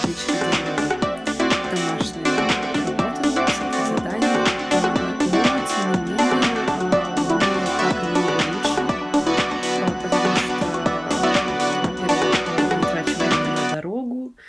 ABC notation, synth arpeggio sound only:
X:1
M:4/4
L:1/16
Q:1/4=122
K:Dmix
V:1 name="Synth arpeggio sound"
z2 D z3 D F d z D E d z3 | z2 D z3 D F d z D E d z3 | z2 D z3 D F d z D E d z3 | z2 D z3 D F d z D E d z3 |
z2 D z3 D F d z D E d z3 | z2 D z3 D F d z D E d z3 | z2 D z3 D F d z D E d z3 |]